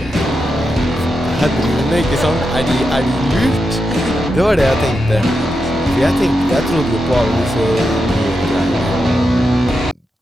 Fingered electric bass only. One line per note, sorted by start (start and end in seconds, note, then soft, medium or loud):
0.00 0.11 B0 medium
0.12 0.72 D1 loud
0.77 1.37 E1 loud
1.40 2.00 D1 medium
2.05 2.64 E1 medium
2.69 3.28 B0 loud
3.31 3.91 A1 loud
3.96 4.25 D1 medium
4.27 4.57 B0 medium
4.60 4.89 D1 loud
4.92 5.21 D1 medium
5.24 5.83 E1 loud
5.86 6.46 F#1 loud
6.51 7.10 E1 medium
7.13 7.73 B0 loud
7.78 8.07 D1 medium
8.09 8.69 F#1 medium
8.74 9.03 E1 loud
9.05 9.64 B1 medium
9.68 9.91 B0 loud